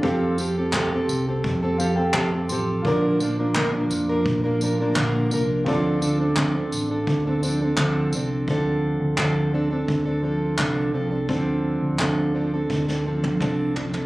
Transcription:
<<
  \new Staff \with { instrumentName = "Grand piano" } { \time 4/4 \key d \minor \tempo 4 = 85 << { r2 r8 f''16 g''16 a''8 c'''8 | r1 | r1 | r1 |
r1 | } \\ { <c' f' g' a' f''>1 | <f' bes' d''>1 | <c' d' f' a' d''>1 | r1 |
r1 | } >> }
  \new Staff \with { instrumentName = "Steel-string acoustic guitar" } { \time 4/4 \key d \minor <f c' g' a'>8 <f c' g' a'>16 <c' g' a'>16 <f c' g' a'>16 <c' g' a'>8 <c' g' a'>8 <c' g' a'>16 <f c' g' a'>16 <c' g' a'>16 <f c' g' a'>16 <c' g' a'>16 <f c' g' a'>8 | <bes, d f bes d' bes'>8 <f bes d' bes'>16 <f bes d' bes'>16 <bes, d f bes d' bes'>16 <f bes d' bes'>8 <f bes d' bes'>8 <f bes d' bes'>16 <f bes d' bes'>16 <f bes d' bes'>16 <bes, d f bes d' bes'>8 <f bes d' bes'>8 | <d f c' d' a'>8 <f c' d' a'>16 <c' d' a'>16 <d f c' d' a'>16 <c' d' a'>8 <c' d' a'>8 <c' d' a'>16 <f c' d' a'>16 <c' d' a'>16 <d f c' d' a'>8 <f c' d' a'>8 | <d f c' d' a'>4 <d f c' d' a'>8 <f c' d' a'>16 <c' d' a'>8 <c' d' a'>16 <f c' d' a'>8 <d f c' d' a'>8 <f c' d' a'>16 <c' d' a'>16 |
<d f c' d' a'>4 <d f c' d' a'>8 <f c' d' a'>16 <c' d' a'>8 <c' d' a'>16 <f c' d' a'>8 <d f c' d' a'>8 <f c' d' a'>16 <c' d' a'>16 | }
  \new Staff \with { instrumentName = "Fingered electric bass" } { \clef bass \time 4/4 \key d \minor f,4. c,8 f,4 f,8 a,,8 | bes,,4. f,8 bes,,4 bes,,8 c,8 | d,4. a,,8 d,4 d,8 c,8 | d,8. d,16 d,4 d,4 c,8 c,8 |
d,8. d,16 d,4 d,4 c,8 c,8 | }
  \new DrumStaff \with { instrumentName = "Drums" } \drummode { \time 4/4 bd8 tamb8 <hc bd>8 tamb8 bd8 tamb8 <hc bd>8 tamb8 | bd8 tamb8 <hc bd>8 tamb8 bd8 tamb8 <hc bd>8 tamb8 | bd8 tamb8 <hc bd>8 tamb8 bd8 tamb8 <hc bd>8 tamb8 | bd4 <hc bd>4 bd4 <hc bd>4 |
bd4 <hc bd>4 <bd sn>16 sn8 tommh16 <bd toml>8 tomfh16 tomfh16 | }
>>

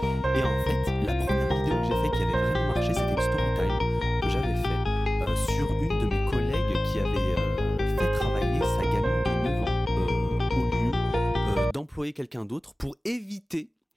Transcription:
<<
  \new Staff \with { instrumentName = "Upright piano" } { \time 4/4 \key bes \mixolydian \tempo 4 = 143 bes'8 c''2~ c''8 c''8 g'8 | bes'8 bes'8 bes'8 c''4 d''8 d''8 c''8~ | c''8 bes'2. r8 | r1 |
r2. c''8 g'8~ | g'8 bes'8 bes'8 c''2~ c''8~ | c''2~ c''8 bes'4 d''8 | }
  \new Staff \with { instrumentName = "Clean electric guitar" } { \time 4/4 \key bes \mixolydian bes'8. g'16 bes'8 bes'8 g'8 f'8 g'8 bes'8 | f'8 c''8 bes'4 g'8 f'8 g'8 bes'8 | bes'8. g'16 bes'8 bes'8 g'8 f'8 g'8 aes'8 | aes'8 c''8 bes'4 aes'8 g'8 aes'8 c''8 |
c''8. aes'16 c''8 c''8 aes'8 g'8 aes'8 c''8 | f'8 c''8 bes'4 g'8 f'8 g'8 bes'8 | bes'8. g'16 bes'8 bes'8 g'8 f'8 g'8 bes'8 | }
  \new Staff \with { instrumentName = "Fingered electric bass" } { \clef bass \time 4/4 \key bes \mixolydian c,8 c,8 c,8 c,8 c,8 c,8 c,8 c,8 | bes,,8 bes,,8 bes,,8 bes,,8 bes,,8 bes,,8 bes,,8 bes,,8 | bes,,8 bes,,8 bes,,8 bes,,8 bes,,8 bes,,8 bes,,8 aes,,8~ | aes,,8 aes,,8 aes,,8 aes,,8 aes,,8 aes,,8 aes,,8 aes,,8 |
aes,,8 aes,,8 aes,,8 aes,,8 aes,,8 aes,,8 aes,,8 aes,,8 | bes,,8 bes,,8 bes,,8 bes,,8 bes,,8 bes,,8 bes,,8 bes,,8 | bes,,8 bes,,8 bes,,8 bes,,8 bes,,8 bes,,8 bes,,8 bes,,8 | }
>>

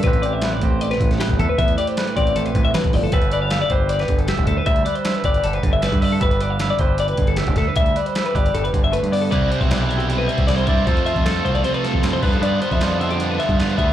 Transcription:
<<
  \new Staff \with { instrumentName = "Clean electric guitar" } { \time 4/4 \key g \mixolydian \tempo 4 = 155 b'8 d''16 e''8 d''16 c''8 d''16 b'8 a'16 g'8 a'16 b'16 | e''8 d''16 c''8 b'16 d''8 a'16 b'8 e''16 b'8 d''16 a'16 | b'8 d''16 f''8 d''16 c''8 d''16 b'8 a'16 g'8 a'16 b'16 | e''8 d''16 c''8 b'16 d''8 a'16 b'8 e''16 b'8 d''16 a'16 |
b'8 d''16 f''8 d''16 c''8 d''16 b'8 a'16 g'8 a'16 b'16 | e''8 d''16 c''8 b'16 d''8 a'16 b'8 e''16 b'8 d''16 a'16 | d''8 c''16 e''16 d''8 e''16 g'8 b'16 e''8 d''16 c''16 e''8 | c''8 e''8 a'8 c''16 d''16 c''16 b'16 a'8 r16 c''16 b'16 a'16 |
d''8 c''16 e''16 d''8 e''16 g'8 b'16 e''8 d''16 c''16 e''8 | }
  \new Staff \with { instrumentName = "Clean electric guitar" } { \time 4/4 \key g \mixolydian << { <c' g' b' e''>8 g'8 b'8 g'4. b'8 e''8 | b'8 g'8 b'8 g'2~ g'8 | e''8 b'8 e''8 b'4. e''8 e''8 | e''8 b'8 e''8 b'4. e''8 e''8 |
e''8 b'8 e''8 b'4. e''8 e''8 | e''8 b'8 e''8 b'2~ b'8 | b'8 g'8 b'8 e'4. e'8 d''8 | a'8 f'8 a'2 e'8 b'8 |
b'8 b'8 f'4. f'8 b'8 b'8 | } \\ { a,4. c'4 a,4. | a,4. c'4 a,8 e8 f8 | g4. g'4 d4. | g4. g'4 d4. |
g4. g'4 d4. | g4. g'4 d8 a8 b8 | c2 g8 g4. | f2 c8 a4 g8~ |
g4. d8 d'4. g8 | } >> }
  \new Staff \with { instrumentName = "Overdriven electric guitar" } { \time 4/4 \key g \mixolydian r1 | r1 | r1 | r1 |
r1 | r1 | <c g c' e'>8 <g c' e'>8 <c g c' e'>4 <c g c' e'>8 <g c' e'>8 <c g c' e'>8 <g c' e'>8 | <f a c' f'>8 <a c' f'>8 <f a c' f'>4 <f a c' f'>8 <a c' f'>8 <f a c' f'>8 <g, d f b f'>8 |
<g, d f b f'>8 <f b f'>8 <d f b f'>4 <g, d f b f'>8 <f b f'>8 <d f b f'>8 <f b f'>8 | }
  \new Staff \with { instrumentName = "Fingered electric bass" } { \clef bass \time 4/4 \key g \mixolydian a,,4. a,,4 a,,8. g,,16 e,16 r16 | e,8 r4 a,,8 a,,8 a,,8 a,,8 g,,8 | g,,4. g,,4 g,,8. f,,16 d,16 r16 | d,8 r4 g,,8 g,,8 g,,8. g,8. |
g,,4. g,,4 g,,8. f,,16 d,16 r16 | d,8 r4 g,,8 g,,8 g,,8. g,8. | c,8 r16 b,,2 c,8. g,8 | f,8. f,8. c,8 r8. f,8. g,8 |
g,8 r16 f,2 g,8. d,8 | }
  \new DrumStaff \with { instrumentName = "Drums" } \drummode { \time 4/4 <hh bd>16 hh16 hh8 <hh sn>8 <hh bd>8 hh16 <hh sn>16 <hh bd>16 <hh sn>16 <hh sn>16 <hh bd>16 <hh bd>8 | <hh bd>16 hh16 hh16 hh16 <hh sn>16 hh16 <hh bd>16 hh16 hh16 hh16 <hh bd>8 <hh sn>16 <hh bd>16 hho8 | <hh bd>16 hh16 hh8 <hh sn>8 <hh bd>8 hh16 <hh sn>16 <hh bd>16 hh16 <hh sn>16 <hh bd>16 <hh bd>8 | <hh bd>16 hh16 hh16 hh16 <hh sn>16 hh16 <hh bd>16 hh16 hh16 hh16 <hh bd>8 <hh sn>16 <hh bd>16 hho8 |
<hh bd>16 hh16 hh8 <hh sn>8 <hh bd>8 hh16 hh16 <hh bd>16 hh16 <hh sn>16 <hh bd>16 <hh bd sn>8 | <hh bd>16 hh16 hh16 hh16 <hh sn>16 hh16 <hh bd>16 hh16 hh16 hh16 <hh bd>8 hh16 hh16 hho8 | <hh bd>8 hh16 <hh bd>16 <hh sn>8 hh16 hh16 hh8 hh16 <hh bd>16 <hh sn>16 hh16 <hh bd>8 | <hh bd>16 hh16 hh16 <hh bd>16 <hh sn>16 hh16 <hh bd>16 hh16 hh16 hh16 <hh sn>16 bd16 <hh sn>8 <hho bd>16 hh16 |
hh8 hh16 <hh bd>16 <hh sn>8 hh16 hh16 hh8 <hh sn>16 <hh bd>16 <hh sn>16 hh16 <hh bd>8 | }
>>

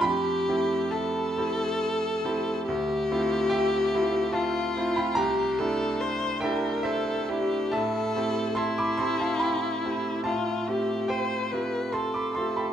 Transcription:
<<
  \new Staff \with { instrumentName = "Viola" } { \time 3/4 \key a \minor \tempo 4 = 71 g'4 a'2 | g'2 f'4 | g'8 a'8 c''8 bes'8 a'8 g'8 | a'4 e'2 |
f'8 g'8 c''8 b'8 a'4 | }
  \new Staff \with { instrumentName = "Grand piano" } { \time 3/4 \key a \minor << { <g'' b''>4 <e'' a''>4. r8 | r4 <e'' g''>4 <f'' a''>8. <g'' b''>16 | <g'' bes''>4. <e'' g''>8 <c'' e''>4 | <e'' a''>4 <a'' c'''>16 <b'' d'''>16 <a'' c'''>16 <f'' a''>16 <g'' b''>4 |
<f'' a''>4 <c'' g''>4 <a'' c'''>16 <b'' d'''>16 <a'' c'''>16 <g'' b''>16 | } \\ { f,8 <a c' e' g'>4 <a c' e' g'>4 <a c' e' g'>8 | d,8 <a c' e' f'>4 <a c' e' f'>4 <a c' e' f'>8 | c,8 <a d' e' g'>4 <a d' e' g'>4 <a d' e' g'>8 | a,8 <a c' e' g'>4 <a c' e' g'>4 <a c' e' g'>8 |
a,8 <a c' f' g'>4 <a c' f' g'>4 <a c' f' g'>8 | } >> }
>>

